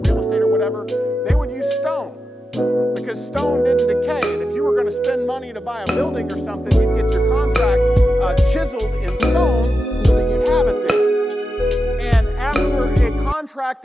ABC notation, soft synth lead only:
X:1
M:4/4
L:1/16
Q:"Swing 16ths" 1/4=72
K:E
V:1 name="Soft synth lead"
A4 B3 c2 z3 B2 z2 | B4 G3 B2 z6 z | A4 B3 c2 z3 B2 z2 | B4 G3 B2 z6 z |]